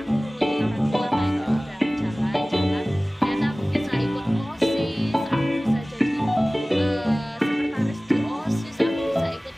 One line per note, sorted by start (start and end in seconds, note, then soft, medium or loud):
0.07 0.15 D2 medium
0.41 0.60 D4 medium
0.41 0.60 F#4 medium
0.41 0.60 A4 medium
0.59 0.67 A1 medium
0.77 0.85 D2 medium
0.94 1.00 D4 medium
0.94 1.01 F#4 medium
0.94 1.01 B4 medium
1.11 1.19 F#2 medium
1.11 1.36 D4 medium
1.11 1.37 F#4 medium
1.11 1.37 A4 medium
1.47 1.55 D2 medium
1.81 2.00 D4 medium
1.81 2.00 F#4 medium
1.81 2.00 A4 medium
1.99 2.07 A1 medium
2.17 2.25 D2 medium
2.34 2.40 D4 medium
2.34 2.41 F#4 medium
2.34 2.41 A4 medium
2.52 2.60 F#2 medium
2.52 2.77 D4 medium
2.52 2.77 F#4 medium
2.52 2.77 A4 medium
2.87 2.95 G1 medium
3.22 3.40 D4 medium
3.22 3.40 G4 medium
3.22 3.40 B4 medium
3.39 3.47 D2 medium
3.57 3.65 G1 loud
3.75 3.81 D4 medium
3.75 3.81 G4 medium
3.75 3.81 D5 medium
3.92 4.00 B1 medium
3.92 4.17 D4 medium
3.92 4.17 G4 medium
3.92 4.17 B4 medium
4.26 4.34 A1 medium
4.62 4.80 C#4 medium
4.62 4.80 E4 medium
4.62 4.80 A4 medium
4.78 4.86 E2 medium
4.96 5.04 A1 medium
5.14 5.20 C#4 medium
5.14 5.20 E4 medium
5.14 5.20 A4 medium
5.31 5.39 C#2 medium
5.31 5.56 C#4 medium
5.31 5.56 E4 medium
5.31 5.56 B4 medium
5.66 5.74 D2 medium
6.01 6.19 D4 medium
6.01 6.19 F#4 medium
6.01 6.20 A4 medium
6.18 6.26 A1 medium
6.18 6.27 A5 medium
6.28 6.35 F#5 medium
6.36 6.44 D2 medium
6.36 6.69 E5 medium
6.54 6.60 D4 medium
6.54 6.60 F#4 medium
6.54 6.60 A4 medium
6.70 6.79 F#2 medium
6.70 6.95 D4 medium
6.70 6.95 F#4 medium
6.70 6.95 B4 medium
6.70 7.03 D5 medium
7.05 7.13 D2 medium
7.41 7.65 D4 medium
7.41 7.66 F#4 medium
7.41 7.66 A4 medium
7.76 7.84 A1 medium
8.10 8.19 A1 medium
8.10 8.35 D4 medium
8.10 8.35 F#4 medium
8.10 8.36 A4 medium
8.46 8.54 A1 medium
8.80 9.05 C#4 medium
8.80 9.05 E4 medium
8.80 9.05 A4 medium
8.98 9.14 C#5 medium
9.16 9.24 E2 medium
9.16 9.42 E5 medium